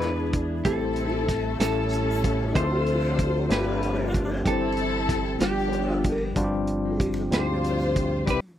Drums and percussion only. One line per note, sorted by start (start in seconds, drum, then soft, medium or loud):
0.02 snare soft
0.02 closed hi-hat soft
0.33 kick medium
0.33 closed hi-hat medium
0.65 kick medium
0.65 closed hi-hat medium
0.96 closed hi-hat soft
1.29 kick medium
1.29 snare soft
1.29 closed hi-hat medium
1.60 snare loud
1.60 closed hi-hat medium
1.93 closed hi-hat soft
2.24 kick medium
2.24 closed hi-hat medium
2.55 kick medium
2.55 closed hi-hat medium
2.86 closed hi-hat soft
3.19 kick medium
3.19 closed hi-hat medium
3.50 snare loud
3.50 closed hi-hat medium
3.83 closed hi-hat soft
4.14 kick medium
4.14 closed hi-hat medium
4.46 kick medium
4.46 closed hi-hat medium
4.77 closed hi-hat soft
5.09 kick medium
5.09 snare soft
5.09 closed hi-hat medium
5.40 snare loud
5.40 closed hi-hat medium
5.73 closed hi-hat soft
6.04 kick medium
6.04 closed hi-hat medium
6.36 kick medium
6.36 closed hi-hat medium
6.67 closed hi-hat soft
7.00 kick medium
7.00 closed hi-hat medium
7.32 snare loud
7.32 closed hi-hat medium
7.64 closed hi-hat soft
7.96 kick medium
7.96 closed hi-hat medium
8.27 kick medium
8.27 closed hi-hat medium